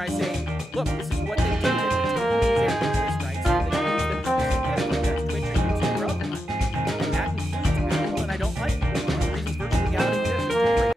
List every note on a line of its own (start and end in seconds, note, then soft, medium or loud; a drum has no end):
0.07 0.21 G2 medium
0.07 0.24 F3 medium
0.07 0.42 G3 medium
0.07 0.42 D4 medium
0.07 0.43 F4 medium
0.07 muted clean electric guitar stroke soft
0.07 open hi-hat medium
0.07 high conga medium
0.07 shekere medium
0.21 0.33 D4 soft
0.21 0.33 G4 medium
0.21 snare medium
0.21 shekere soft
0.34 0.58 D#2 medium
0.34 muted clean electric guitar stroke soft
0.34 snare soft
0.34 closed hi-hat medium
0.34 claves medium
0.34 shekere medium
0.47 0.64 D#3 medium
0.47 0.58 A#3 medium
0.47 0.58 D4 medium
0.47 0.58 G4 medium
0.47 high conga medium
0.47 shekere soft
0.59 muted clean electric guitar stroke soft
0.59 closed hi-hat soft
0.59 high conga loud
0.59 claves medium
0.59 shekere medium
0.74 0.90 D3 medium
0.74 0.97 D#3 medium
0.74 shekere soft
0.84 0.97 G3 medium
0.84 1.00 A#3 medium
0.84 0.97 D4 medium
0.84 0.98 F4 medium
0.84 0.98 G4 medium
0.84 muted clean electric guitar stroke medium
0.84 kick medium
0.84 closed hi-hat medium
0.84 high conga medium
0.84 shekere medium
0.99 1.08 D#3 medium
0.99 muted clean electric guitar stroke soft
0.99 shekere soft
1.10 1.24 D#2 medium
1.10 1.28 D3 medium
1.10 1.23 G3 medium
1.10 1.23 D4 medium
1.10 1.24 F4 medium
1.10 muted clean electric guitar stroke soft
1.10 kick medium
1.10 closed hi-hat medium
1.10 claves medium
1.10 shekere medium
1.26 1.38 D4 soft
1.26 1.38 G4 medium
1.26 shekere soft
1.36 1.62 F2 loud
1.36 1.52 D#3 medium
1.36 1.55 F3 medium
1.36 1.52 G#3 medium
1.36 1.52 C4 medium
1.36 1.43 D#4 medium
1.36 1.44 G4 loud
1.36 1.51 G#4 medium
1.36 kick medium
1.36 crash medium
1.36 low conga medium
1.36 shekere loud
1.49 1.96 G#3 medium
1.49 1.96 D#4 medium
1.49 1.97 G4 medium
1.49 muted clean electric guitar stroke soft
1.49 kick medium
1.49 claves medium
1.49 shekere soft
1.64 1.77 A#2 loud
1.64 1.78 D#3 medium
1.64 1.73 F3 medium
1.64 1.79 G#3 medium
1.64 2.20 C4 loud
1.64 1.78 C4 medium
1.64 1.78 G#4 medium
1.64 2.17 C5 loud
1.64 snare medium
1.64 closed hi-hat medium
1.64 high conga medium
1.64 shekere medium
1.78 1.95 G#3 medium
1.78 muted clean electric guitar stroke soft
1.78 closed hi-hat soft
1.78 shekere soft
1.90 2.03 F2 medium
1.90 muted clean electric guitar stroke soft
1.90 closed hi-hat medium
1.90 claves medium
1.90 shekere medium
2.03 2.15 D3 medium
2.03 2.12 G3 medium
2.03 muted clean electric guitar stroke medium
2.03 snare soft
2.03 high conga medium
2.03 shekere soft
2.15 2.33 F3 medium
2.15 2.72 A#3 medium
2.15 2.69 A#4 loud
2.15 muted clean electric guitar stroke soft
2.15 closed hi-hat medium
2.15 high conga medium
2.15 shekere medium
2.30 3.04 G#2 medium
2.30 2.46 G#3 soft
2.30 2.46 C4 medium
2.30 2.46 G#4 medium
2.30 shekere soft
2.42 kick medium
2.42 closed hi-hat medium
2.42 claves medium
2.42 shekere loud
2.55 2.73 D#3 medium
2.55 2.69 D#3 medium
2.55 2.67 G#3 medium
2.55 2.68 C4 medium
2.55 2.68 G#4 medium
2.55 low conga medium
2.55 shekere soft
2.66 3.02 G#3 medium
2.66 3.21 G#3 medium
2.66 3.02 D#4 medium
2.66 3.20 G#4 medium
2.66 3.02 G5 medium
2.66 muted clean electric guitar stroke soft
2.66 snare medium
2.66 closed hi-hat medium
2.66 claves medium
2.66 shekere medium
2.81 2.99 D3 medium
2.81 snare medium
2.81 high conga loud
2.81 shekere soft
2.93 3.08 D#3 medium
2.93 3.08 G#3 medium
2.93 3.08 C4 medium
2.93 3.07 G#4 medium
2.93 kick medium
2.93 closed hi-hat medium
2.93 high conga medium
2.93 shekere medium
3.07 3.43 F2 medium
3.07 3.16 D#3 medium
3.07 muted clean electric guitar stroke soft
3.07 shekere soft
3.20 3.37 D3 medium
3.20 muted clean electric guitar stroke soft
3.20 open hi-hat medium
3.20 claves medium
3.20 shekere medium
3.34 3.46 G#3 soft
3.34 3.46 C4 medium
3.34 3.46 G#4 medium
3.34 closed hi-hat medium
3.34 shekere soft
3.45 3.70 D#2 loud
3.45 3.63 D#3 loud
3.45 3.60 D#3 medium
3.45 3.58 F3 loud
3.45 3.60 A#3 medium
3.45 3.52 D4 medium
3.45 3.59 D4 medium
3.45 3.57 F4 loud
3.45 3.53 F4 medium
3.45 3.59 G4 medium
3.45 kick medium
3.45 closed hi-hat medium
3.45 low conga medium
3.45 shekere medium
3.59 4.05 G3 medium
3.59 4.05 F4 medium
3.59 4.05 D5 medium
3.59 muted clean electric guitar stroke soft
3.59 kick medium
3.59 high conga medium
3.59 claves medium
3.59 shekere soft
3.71 3.81 D#3 medium
3.71 4.21 D#3 medium
3.71 3.86 D#3 medium
3.71 3.85 D#3 medium
3.71 3.86 A#3 medium
3.71 3.86 D4 medium
3.71 4.20 D#4 loud
3.71 3.85 G4 medium
3.71 snare medium
3.71 closed hi-hat medium
3.71 high conga medium
3.71 shekere medium
3.86 4.03 G#3 medium
3.86 muted clean electric guitar stroke soft
3.86 muted fingered electric bass stroke soft
3.86 snare soft
3.86 shekere soft
3.98 4.13 D#2 medium
3.98 muted clean electric guitar stroke soft
3.98 closed hi-hat medium
3.98 claves medium
3.98 shekere medium
4.11 4.24 D2 medium
4.11 4.20 G3 medium
4.11 muted clean electric guitar stroke soft
4.11 high conga medium
4.11 shekere soft
4.24 4.41 F3 medium
4.24 4.74 C4 loud
4.24 muted clean electric guitar stroke soft
4.24 closed hi-hat medium
4.24 high conga medium
4.24 shekere medium
4.38 4.62 D2 medium
4.38 4.54 A#3 medium
4.38 4.54 D4 medium
4.38 4.54 G4 medium
4.38 snare soft
4.38 closed hi-hat medium
4.38 low conga medium
4.38 shekere soft
4.50 kick medium
4.50 closed hi-hat medium
4.50 claves medium
4.50 shekere medium
4.64 4.81 D#3 medium
4.64 4.76 D#3 medium
4.64 4.77 A#3 medium
4.64 4.77 D4 medium
4.64 4.77 G4 medium
4.64 low conga medium
4.64 shekere soft
4.75 5.11 G3 medium
4.75 5.50 A#3 medium
4.75 5.12 D4 medium
4.75 5.12 F4 loud
4.75 muted clean electric guitar stroke soft
4.75 snare medium
4.75 closed hi-hat medium
4.75 claves medium
4.75 shekere medium
4.90 5.29 D2 medium
4.90 muted clean electric guitar stroke medium
4.90 snare medium
4.90 high conga medium
4.90 shekere soft
5.03 5.16 D#3 medium
5.03 5.16 A#3 medium
5.03 5.15 D4 medium
5.03 5.15 G4 medium
5.03 kick medium
5.03 closed hi-hat medium
5.03 high conga medium
5.03 shekere medium
5.16 5.25 D#3 medium
5.16 muted clean electric guitar stroke soft
5.16 shekere soft
5.29 5.41 D#2 medium
5.29 5.46 D3 medium
5.29 muted clean electric guitar stroke soft
5.29 open hi-hat medium
5.29 claves medium
5.29 shekere medium
5.42 5.54 A#1 loud
5.42 5.55 A#3 medium
5.42 5.55 D4 medium
5.42 5.55 G4 medium
5.42 shekere soft
5.54 5.79 F2 medium
5.54 5.69 D#3 medium
5.54 5.72 F3 loud
5.54 5.81 G#3 loud
5.54 5.69 G#3 medium
5.54 5.68 C4 medium
5.54 5.60 D#4 medium
5.54 5.61 G4 loud
5.54 5.68 G#4 medium
5.54 kick medium
5.54 closed hi-hat medium
5.54 low conga medium
5.54 shekere medium
5.68 6.14 G#3 medium
5.68 6.14 D#4 medium
5.68 6.14 G4 loud
5.68 muted clean electric guitar stroke soft
5.68 kick medium
5.68 high conga medium
5.68 claves medium
5.68 shekere soft
5.81 5.94 A#2 medium
5.81 5.95 D#3 medium
5.81 6.86 F3 medium
5.81 5.90 F3 medium
5.81 5.95 G#3 medium
5.81 5.95 C4 medium
5.81 5.95 G#4 medium
5.81 snare medium
5.81 closed hi-hat medium
5.81 high conga medium
5.81 shekere medium
5.95 6.12 G#3 medium
5.95 muted clean electric guitar stroke medium
5.95 snare soft
5.95 closed hi-hat soft
5.95 shekere soft
6.07 6.20 F2 medium
6.07 muted clean electric guitar stroke soft
6.07 closed hi-hat medium
6.07 claves medium
6.07 shekere medium
6.21 6.32 D3 medium
6.21 6.29 G3 medium
6.21 muted clean electric guitar stroke medium
6.21 snare soft
6.21 shekere soft
6.33 6.50 F3 medium
6.33 muted clean electric guitar stroke soft
6.33 closed hi-hat medium
6.33 high conga medium
6.33 shekere medium
6.48 7.22 G#2 medium
6.48 6.63 G#3 medium
6.48 6.63 C4 medium
6.48 6.63 G#4 medium
6.48 snare soft
6.48 shekere soft
6.59 kick medium
6.59 snare soft
6.59 closed hi-hat medium
6.59 claves medium
6.59 shekere medium
6.74 6.90 D#3 medium
6.74 6.86 D#3 medium
6.74 6.86 G#3 medium
6.74 6.86 C4 medium
6.74 6.86 G#4 medium
6.74 low conga medium
6.74 shekere soft
6.85 7.20 G#3 medium
6.85 7.20 D#4 medium
6.85 7.21 A#4 loud
6.85 muted clean electric guitar stroke soft
6.85 snare medium
6.85 closed hi-hat soft
6.85 claves medium
6.85 shekere medium
7.00 7.16 D3 medium
7.00 snare medium
7.00 high conga loud
7.00 shekere soft
7.12 7.25 D#3 medium
7.12 7.26 G#3 medium
7.12 7.26 C4 medium
7.12 7.25 G#4 medium
7.12 kick medium
7.12 closed hi-hat medium
7.12 high conga medium
7.12 shekere medium
7.26 7.61 F2 medium
7.26 7.34 D#3 medium
7.26 muted clean electric guitar stroke medium
7.26 shekere soft
7.38 7.55 D3 medium
7.38 muted clean electric guitar stroke soft
7.38 open hi-hat medium
7.38 claves medium
7.38 shekere medium
7.52 7.64 G#3 medium
7.52 7.64 C4 medium
7.52 7.64 G#4 medium
7.52 closed hi-hat medium
7.52 shekere soft
7.62 7.88 D#2 loud
7.62 7.78 D#3 medium
7.62 7.81 D#3 medium
7.62 7.78 A#3 medium
7.62 7.69 D4 medium
7.62 7.78 D4 medium
7.62 7.70 F4 loud
7.62 7.77 G4 medium
7.62 kick medium
7.62 closed hi-hat medium
7.62 low conga medium
7.62 shekere medium
7.75 8.21 G3 medium
7.75 8.22 D4 medium
7.75 8.23 F4 loud
7.75 muted clean electric guitar stroke medium
7.75 kick medium
7.75 claves medium
7.75 shekere soft
7.90 8.04 D#3 medium
7.90 7.99 D#3 medium
7.90 8.03 D#3 medium
7.90 8.04 A#3 medium
7.90 8.03 G4 medium
7.90 muted clean electric guitar stroke loud
7.90 snare medium
7.90 closed hi-hat medium
7.90 high conga medium
7.90 shekere medium
8.04 8.21 G#3 medium
8.04 muted clean electric guitar stroke soft
8.04 muted fingered electric bass stroke soft
8.04 snare soft
8.04 shekere soft
8.15 8.31 D#2 loud
8.15 muted clean electric guitar stroke soft
8.15 closed hi-hat medium
8.15 high conga medium
8.15 claves medium
8.15 shekere medium
8.30 8.42 D2 medium
8.30 8.38 G3 medium
8.30 muted clean electric guitar stroke soft
8.30 snare soft
8.30 shekere soft
8.42 8.59 F3 medium
8.42 muted clean electric guitar stroke soft
8.42 muted fingered electric bass stroke soft
8.42 kick medium
8.42 open hi-hat medium
8.42 high conga medium
8.42 shekere medium
8.56 8.80 D2 medium
8.56 8.71 A#3 medium
8.56 8.71 D4 medium
8.56 8.71 G4 medium
8.56 closed hi-hat medium
8.56 low conga medium
8.56 shekere soft
8.68 kick medium
8.68 closed hi-hat medium
8.68 claves medium
8.68 shekere medium
8.82 8.99 D#3 medium
8.82 8.93 D#3 medium
8.82 8.93 A#3 medium
8.82 8.93 D4 medium
8.82 8.94 G4 medium
8.82 kick medium
8.82 low conga medium
8.82 shekere soft
8.92 9.27 G3 medium
8.92 9.28 D4 medium
8.92 9.29 F4 loud
8.92 muted clean electric guitar stroke soft
8.92 snare medium
8.92 closed hi-hat medium
8.92 claves medium
8.92 shekere medium
9.08 9.47 D2 medium
9.08 9.25 D3 medium
9.08 snare medium
9.08 high conga medium
9.08 shekere soft
9.19 9.33 D#3 medium
9.19 9.33 A#3 medium
9.19 9.32 D4 medium
9.19 9.32 G4 medium
9.19 kick medium
9.19 closed hi-hat medium
9.19 high conga medium
9.19 shekere medium
9.33 9.42 D#3 medium
9.33 muted clean electric guitar stroke soft
9.33 snare soft
9.33 shekere soft
9.46 9.59 D#2 medium
9.46 9.63 D3 medium
9.46 muted clean electric guitar stroke soft
9.46 closed hi-hat soft
9.46 claves medium
9.46 shekere medium
9.60 9.71 A#1 medium
9.60 9.72 A#3 soft
9.60 9.72 D4 soft
9.60 9.72 G4 medium
9.60 shekere soft
9.71 9.96 F2 medium
9.71 9.86 D#3 medium
9.71 9.89 F3 medium
9.71 9.85 G#3 medium
9.71 9.84 C4 medium
9.71 9.78 D#4 medium
9.71 9.78 G4 loud
9.71 9.84 G#4 medium
9.71 kick medium
9.71 closed hi-hat medium
9.71 low conga medium
9.71 shekere medium
9.84 10.30 G#3 medium
9.84 10.31 D#4 medium
9.84 10.31 G4 medium
9.84 muted clean electric guitar stroke soft
9.84 kick medium
9.84 high conga medium
9.84 claves medium
9.84 shekere soft
9.97 10.11 A#2 medium
9.97 10.11 D#3 medium
9.97 10.07 F3 medium
9.97 10.11 G#3 medium
9.97 10.11 C4 medium
9.97 10.10 G#4 medium
9.97 10.48 C5 loud
9.97 snare medium
9.97 closed hi-hat medium
9.97 high conga loud
9.97 shekere medium
10.02 10.49 C4 medium
10.11 10.29 G#3 medium
10.11 muted clean electric guitar stroke soft
10.11 closed hi-hat soft
10.11 shekere soft
10.24 10.37 F2 medium
10.24 muted clean electric guitar stroke soft
10.24 closed hi-hat medium
10.24 claves medium
10.24 shekere medium
10.38 10.50 D3 medium
10.38 10.46 G3 medium
10.38 muted clean electric guitar stroke soft
10.38 snare soft
10.38 high conga medium
10.38 shekere soft
10.49 10.67 F3 medium
10.49 10.93 A#3 medium
10.49 10.93 A#4 loud
10.49 muted clean electric guitar stroke soft
10.49 closed hi-hat medium
10.49 high conga medium
10.49 shekere medium
10.63 10.93 G#2 medium
10.63 10.80 G#3 soft
10.63 10.79 C4 medium
10.63 10.79 G#4 medium
10.63 snare soft
10.63 shekere soft
10.77 kick medium
10.77 snare soft
10.77 closed hi-hat medium
10.77 claves medium
10.77 shekere medium
10.89 low conga medium